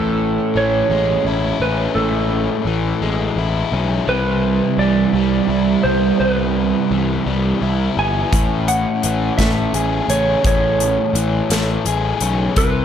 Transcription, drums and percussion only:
8.33 kick loud
8.33 closed hi-hat medium
8.68 closed hi-hat medium
9.03 closed hi-hat medium
9.39 kick medium
9.39 snare loud
9.39 closed hi-hat medium
9.74 closed hi-hat medium
10.10 closed hi-hat medium
10.45 kick loud
10.45 closed hi-hat medium
10.80 closed hi-hat medium
11.15 closed hi-hat medium
11.50 snare loud
11.50 closed hi-hat medium
11.86 closed hi-hat medium
12.21 closed hi-hat medium
12.56 kick loud
12.56 closed hi-hat medium

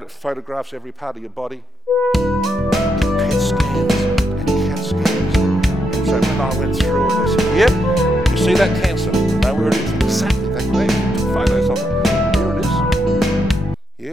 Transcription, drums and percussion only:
2.14 kick loud
2.14 closed hi-hat medium
2.44 closed hi-hat medium
2.72 snare medium
2.72 closed hi-hat loud
3.02 kick medium
3.02 closed hi-hat medium
3.31 closed hi-hat medium
3.60 kick medium
3.60 closed hi-hat medium
3.90 snare loud
3.90 closed hi-hat medium
4.18 kick medium
4.18 closed hi-hat medium
4.47 closed hi-hat medium
4.76 closed hi-hat medium
5.05 snare medium
5.05 closed hi-hat loud
5.34 kick medium
5.34 closed hi-hat medium
5.63 kick medium
5.63 closed hi-hat medium
5.93 closed hi-hat medium
6.22 snare loud
6.22 closed hi-hat medium
6.51 closed hi-hat medium
6.80 kick loud
6.80 closed hi-hat medium
7.10 closed hi-hat medium
7.38 snare loud
7.38 closed hi-hat medium
7.68 kick medium
7.68 closed hi-hat medium
7.97 closed hi-hat medium
8.26 kick loud
8.26 closed hi-hat medium
8.55 snare loud
8.55 closed hi-hat medium
8.84 kick medium
8.84 closed hi-hat medium
8.99 closed hi-hat soft
9.14 closed hi-hat medium
9.28 closed hi-hat soft
9.43 kick medium
9.43 closed hi-hat medium
9.72 snare medium
9.72 closed hi-hat loud
10.01 kick medium
10.01 closed hi-hat medium
10.30 kick medium
10.30 closed hi-hat medium
10.59 closed hi-hat medium
10.89 snare loud
10.89 closed hi-hat medium
11.18 closed hi-hat medium
11.47 kick loud
11.47 closed hi-hat medium
11.76 closed hi-hat medium
12.05 snare loud
12.05 closed hi-hat medium
12.34 kick medium
12.34 closed hi-hat medium
12.63 closed hi-hat medium
12.92 kick medium
12.92 closed hi-hat medium
13.22 snare loud
13.22 closed hi-hat medium
13.50 kick medium
13.50 closed hi-hat medium

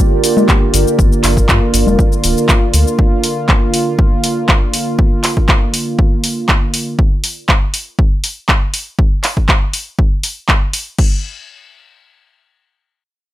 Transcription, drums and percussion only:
0.24 open hi-hat loud
0.24 cabasa medium
0.37 low conga medium
0.37 cabasa soft
0.49 kick loud
0.49 clap loud
0.49 cabasa soft
0.74 open hi-hat medium
0.74 cabasa medium
0.88 cabasa soft
0.99 kick loud
0.99 cabasa soft
1.13 cabasa soft
1.24 clap medium
1.24 open hi-hat loud
1.24 cabasa medium
1.37 kick medium
1.37 cabasa soft
1.49 kick loud
1.49 clap loud
1.49 cabasa soft
1.74 open hi-hat medium
1.74 cabasa medium
1.87 low conga medium
1.87 cabasa soft
1.99 kick loud
1.99 cabasa soft
2.13 cabasa soft
2.24 open hi-hat loud
2.24 cabasa medium
2.38 cabasa soft
2.49 kick loud
2.49 clap loud
2.49 cabasa soft
2.74 open hi-hat medium
2.74 cabasa medium
2.88 cabasa soft
2.99 kick loud
3.24 open hi-hat loud
3.49 kick loud
3.49 clap loud
3.74 open hi-hat medium
3.99 kick loud
4.24 open hi-hat loud
4.49 kick loud
4.49 clap loud
4.74 open hi-hat medium
4.99 kick loud
5.24 clap medium
5.24 open hi-hat loud
5.37 kick medium
5.49 kick loud
5.49 clap loud
5.74 open hi-hat medium
5.99 kick loud
6.24 open hi-hat medium
6.49 kick loud
6.49 clap loud
6.74 open hi-hat medium
6.99 kick loud
7.24 open hi-hat medium
7.49 kick loud
7.49 clap loud
7.74 open hi-hat medium
7.99 kick loud
8.24 open hi-hat medium
8.49 kick loud
8.49 clap loud
8.74 open hi-hat medium
8.99 kick loud
9.24 clap medium
9.24 open hi-hat medium
9.37 kick medium
9.49 kick loud
9.49 clap loud
9.73 open hi-hat medium
9.99 kick loud
10.23 open hi-hat medium
10.49 kick loud
10.49 clap loud
10.73 open hi-hat medium
10.98 kick loud
10.98 crash medium

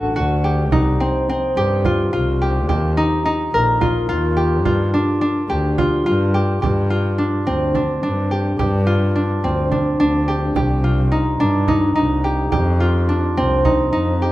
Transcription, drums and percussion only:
0.72 frame drum medium
1.85 frame drum soft
2.69 frame drum soft
3.81 frame drum medium
4.66 frame drum medium
4.95 frame drum soft
5.79 frame drum medium
6.07 frame drum soft
6.63 frame drum medium
7.75 frame drum soft
8.59 frame drum medium
9.72 frame drum soft
10.56 frame drum medium
11.68 frame drum medium
12.52 frame drum medium
13.09 frame drum soft
13.65 frame drum soft

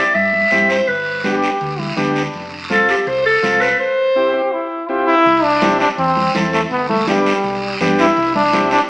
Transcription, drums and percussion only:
0.15 long guiro medium
0.33 high conga medium
0.51 high conga medium
0.51 short guiro medium
0.69 short guiro medium
0.88 long guiro medium
1.24 high conga medium
1.24 short guiro medium
1.43 short guiro medium
1.61 long guiro medium
1.79 high conga medium
1.97 high conga medium
1.97 short guiro medium
2.16 short guiro medium
2.34 long guiro medium
2.70 high conga medium
2.70 short guiro medium
2.89 short guiro medium
3.07 long guiro medium
3.43 high conga medium
3.43 short guiro medium
3.62 short guiro medium
5.26 high conga soft
5.26 long guiro medium
5.62 high conga loud
5.62 short guiro medium
5.80 short guiro medium
5.98 high conga soft
5.98 long guiro medium
6.17 high conga medium
6.35 high conga medium
6.35 short guiro medium
6.53 short guiro medium
6.71 high conga soft
6.71 long guiro medium
6.89 high conga medium
7.07 high conga loud
7.07 short guiro medium
7.26 short guiro medium
7.44 high conga soft
7.44 long guiro medium
7.81 high conga medium
7.81 low conga medium
7.81 short guiro medium
7.98 short guiro medium
8.17 high conga soft
8.17 long guiro medium
8.35 high conga medium
8.53 high conga medium
8.53 short guiro medium
8.71 short guiro medium

